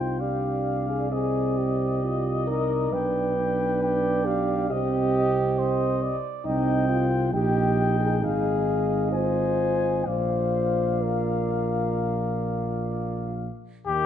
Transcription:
Already playing: C2 D#4 F4 C5 G5
0.19 D4 G4 D5 F5
0.89 G#4
1.12 C4 G#4 D#5
1.57 G4
2.02 F4
2.47 D#4 A#4
2.91 B1 D4 B4 G5
3.38 D4
3.83 D5 G5
4.25 G4 F5
4.70 C2 C4 G4 D#5
5.17 D#5
5.59 C5 D#5
6.03 D5
6.45 C2 C4 D#4 D#5 G5
6.89 F4
7.32 A#1 D#4 G4 D#5 G5
8.00 G#4
8.21 G#1 G#4 D#5 F5
9.12 F4 C5 G#5
10.06 A#1 F4 C5 D5 F5
11.03 A#4
13.86 D#2 A#3 D#4 G4

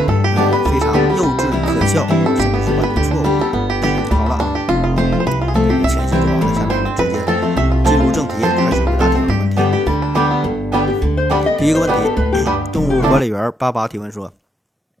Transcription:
0.08 G2 A4
0.24 G4
0.36 D3 G3 B3 D4 G4 D5 A5
0.51 B3 G4 B4
0.65 D2 D3 G3
0.81 A4
0.93 D3 G3 B3 G4 D5 A5
1.09 G3 B3 G4
1.23 C2 C3 G3
1.39 C5
1.51 E3 G3 C4 E4
1.63 D#4
1.68 E4
1.80 G2 G4
1.97 D4
2.08 E3 G3 C4 E4
2.24 C4 E4 A4
2.38 G1 G2 G4
2.54 B3
2.66 D3 G3 B3 D4 G4
2.81 B3 G4 B4
2.96 D2 D3 G4
3.11 D4
3.24 D3 G3 B3 G4
3.39 B3 G4 A4
3.53 G1 G2 B3
3.70 G4
3.82 D3 G3 B3 G4
3.97 B3 D4 G4
4.11 D2 A2 G3
4.26 D4
4.40 G2 D4
4.55 G4
4.68 F1 F2 F4
4.84 F4
4.96 F3 A3 C4 F4 C5
5.12 C4 F4
5.20 C5
5.25 C2 C3 B4
5.41 F4
5.48 G#4
5.54 F3 A3 C4 F4 A4
5.69 C4 F4 G4
5.83 C2 C3 E5
5.99 C4
6.11 E3 G3 C4 E4 C5 G5
6.27 G4
6.41 G1 A2 G3
6.56 E4
6.69 G2 C4 E4 C5 G5
6.85 C4
6.98 F2 B4
7.14 C4
7.27 F3 A3 C4 F4 A4 C5 A5
7.42 A3 C4 F4
7.56 C2 C3 E5
7.72 F4
7.84 F3 A3 C4 F4 C5 A5
8.00 F4
8.14 F2 F3
8.29 C4
8.42 F3 A3 C4 F4 C5 A5
8.58 C4 F4 G4
8.71 C2 C3 B4
8.87 F4
8.99 F3 A3 C4 F4 A4 C5 A5
9.15 C4 F4
9.28 G2 G4
9.56 D3 G3 B3 D4 G4 D5 G5
9.72 B3 G4
9.86 D2 D3 G3
10.02 D4
10.14 D3 G3 B3 G4 D5 G5
10.31 B3
10.44 G1 G2
10.72 D3 G3 B3 D4 G4 D5 G5
10.88 B3 G4
11.02 D2 D3
11.17 C5
11.30 D3 G3 B3 D4 G4 D5 G5
11.45 B3 G4 D#5
11.59 G1 G2 D5
11.75 C5
11.87 D3 G3 B3 D4 G4 B4 D5 G5
12.03 B3 G4 A4
12.17 D2 A2 B4
12.33 G4
12.45 G2 G3 B3 D4 G4 D5 G5
12.75 F1 F2
12.90 G4
13.02 D3 A3 C4 D4 E4 F4 D5 A5

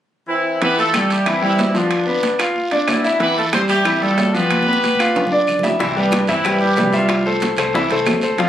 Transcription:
0.28 E3 C4 E4
0.61 E3 B3 E4 G4 B4, high conga, high timbale, long guiro
0.78 A3 F4 A4, high conga
0.94 G3 G4, high conga, high timbale, low timbale, short guiro, claves
1.10 G3 E4 G4, high conga, high timbale, short guiro
1.26 E3 C4 E4, high conga, high timbale, long guiro, claves
1.42 E3 G3 C4 E4 G4, high conga
1.58 high conga, high timbale, low timbale, short guiro
1.74 D3 F3 B3 D4 F4, high conga, short guiro
1.91 high conga, high timbale, long guiro, claves
2.07 B3 B4, high conga
2.23 high conga, high timbale, low timbale, short guiro
2.39 F4 F5, high timbale, short guiro, claves
2.56 high conga, long guiro
2.71 D4 D5, high conga, high timbale
2.87 E3 B3 E4, high conga, high timbale, low timbale, short guiro, claves
3.04 E4 E5, high conga, short guiro
3.20 E3 B3 E4 G4 B4, high conga, high timbale, long guiro
3.36 A3 F4 A4, high conga
3.53 G3 C4 G4 C5, high conga, high timbale, low timbale, short guiro, claves
3.68 G3 E4 G4, high conga, high timbale, short guiro
3.85 E3 E4, high conga, high timbale, long guiro, claves
4.01 G3 A3 F4 G4 A4, high conga
4.18 high conga, high timbale, low timbale, short guiro
4.34 F3 B3 F4 G4 B4, high conga, short guiro
4.50 high conga, high timbale, long guiro, claves
4.62 B3, high conga
4.67 B4
4.73 high conga
4.83 high conga, high timbale, low timbale, short guiro
4.95 high conga
4.99 F4 F5, high timbale, short guiro, claves
5.15 low conga, high timbale, long guiro
5.27 low conga
5.31 D4 D5
5.47 low conga, short guiro, claves
5.59 E4, low conga
5.63 E5, low timbale, short guiro
5.70 low conga
5.79 C2 C3 E3 G3 C4 E4 E5, high bongo, high conga, high timbale, long guiro
5.96 D3 G3 B3 D4 G4 B4, high bongo, high conga
6.11 high bongo, high conga, high timbale, low timbale, short guiro, claves
6.27 G2 E3 C4 E4 E5, high bongo, high conga, high timbale, short guiro
6.44 G3 G4 B4, high bongo, high conga, high timbale, long guiro, claves
6.59 E3 G3 E4 G4, high bongo, high conga
6.76 C2 G3 G4 B4, high bongo, low bongo, high conga, high timbale, low timbale, short guiro
6.93 F3 G3 C4 F4 G4 E5, high conga, short guiro
7.08 high bongo, high timbale, long guiro, claves
7.26 A3 A4 C5, high bongo, high conga
7.40 high bongo, high conga, high timbale, low timbale, short guiro
7.56 C2 A3 A4 C5, high bongo, high timbale, short guiro, claves
7.73 E3 E4 E5, high bongo, high conga, long guiro
7.90 C2 A3 A4 C5, high bongo, high conga, high timbale
8.06 D2, high bongo, low bongo, high conga, high timbale, low timbale, short guiro, claves
8.21 A3 A4 C5, high conga, short guiro
8.38 F3 F4 F5, high bongo, high conga, high timbale, long guiro

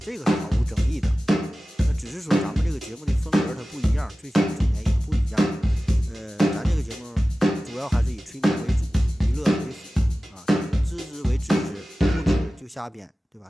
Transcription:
0.01 closed hi-hat
0.15 shaker
0.26 snare, clap, closed hi-hat, shaker
0.40 shaker
0.52 kick, closed hi-hat
0.66 shaker
0.77 kick, closed hi-hat, shaker
0.92 shaker
1.03 kick, closed hi-hat
1.18 shaker
1.28 snare, clap, closed hi-hat, shaker
1.43 shaker
1.53 open hi-hat
1.68 shaker
1.79 kick, closed hi-hat, shaker
1.94 shaker
2.05 closed hi-hat
2.20 shaker
2.31 snare, clap, closed hi-hat, shaker
2.45 shaker
2.56 kick, closed hi-hat
2.70 shaker
2.81 closed hi-hat, shaker
2.96 shaker
3.08 kick, closed hi-hat
3.22 shaker
3.32 snare, clap, closed hi-hat, shaker
3.47 shaker
3.58 open hi-hat
3.72 shaker
3.83 kick, closed hi-hat, shaker
3.98 shaker
4.10 closed hi-hat
4.24 shaker
4.34 snare, clap, closed hi-hat, shaker
4.49 shaker
4.60 kick, closed hi-hat
4.75 shaker
4.85 kick, closed hi-hat, shaker
5.01 shaker
5.12 kick, closed hi-hat
5.27 shaker
5.37 snare, clap, closed hi-hat, shaker
5.51 shaker
5.63 kick, open hi-hat
5.76 shaker
5.88 kick, closed hi-hat, shaker
6.02 shaker
6.15 closed hi-hat
6.28 shaker
6.39 snare, clap, closed hi-hat, shaker
6.53 shaker
6.65 kick, closed hi-hat
6.79 shaker
6.90 closed hi-hat, shaker
7.04 shaker
7.17 kick, closed hi-hat
7.30 shaker
7.41 snare, clap, closed hi-hat, shaker
7.55 shaker
7.66 open hi-hat
7.80 shaker
7.91 kick, closed hi-hat, shaker
8.06 shaker
8.18 closed hi-hat
8.31 shaker
8.43 snare, clap, closed hi-hat, shaker
8.57 shaker
8.69 kick, closed hi-hat
8.82 shaker
8.94 kick, closed hi-hat, shaker
9.08 shaker
9.20 kick, closed hi-hat
9.34 shaker
9.45 snare, clap, closed hi-hat, shaker
9.60 shaker
9.71 open hi-hat
9.84 shaker
9.96 kick, closed hi-hat, shaker
10.10 shaker
10.23 closed hi-hat
10.36 shaker
10.47 snare, clap, closed hi-hat, shaker
10.61 shaker
10.73 kick, closed hi-hat
10.87 shaker
10.98 closed hi-hat, shaker
11.13 shaker
11.25 kick, closed hi-hat
11.40 shaker
11.49 snare, clap, closed hi-hat, shaker
11.65 shaker
11.75 open hi-hat
11.90 shaker
12.01 kick, snare, crash
12.26 kick, snare

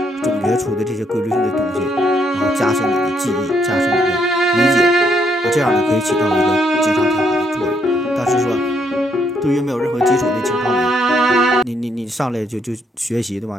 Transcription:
Already playing: C#4
0.22 D#4
0.44 F#4
0.66 G#4
1.09 A#4
1.31 C#4 F#4
1.53 D#4
1.75 G#4
1.97 F#4
2.40 D#4
2.62 F4
2.84 F#4
3.27 G#4
3.49 F4
3.71 C#4
3.92 F#4
4.14 F4
4.57 C#4
4.79 F4
5.01 G#4
5.44 A#4
5.66 D#4 F#4
5.88 D#4
6.09 G#4
6.31 F#4
6.74 D#4
6.97 F4
7.18 F#4
7.61 G#4
7.83 C#4 F4
8.05 C#4
8.26 F#4
8.49 F4
8.91 C#4
9.13 F4
9.36 G#4
9.79 A#4
10.01 B3 F#4
10.22 D#4
10.43 G#4
10.65 F#4
11.09 D#4
11.30 F4
11.51 F#4

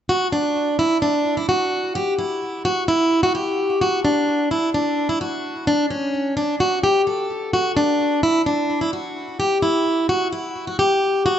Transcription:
0.09 F#4
0.32 D4
0.79 E4
1.02 D4
1.37 E4
1.49 F#4
1.95 G4
2.18 E4
2.65 F#4
2.88 E4
3.23 F#4
3.35 G4
3.81 F#4
4.05 D4
4.51 E4
4.74 D4
5.09 E4
5.21 F#4
5.67 D4
5.90 C#4
6.37 D4
6.60 F#4
6.83 G4
7.07 A4
7.53 F#4
7.77 D4
8.23 E4
8.46 D4
8.81 E4
8.93 F#4
9.40 G4
9.62 E4
10.09 F#4
10.32 E4
10.67 F#4
10.79 G4
11.26 F#4

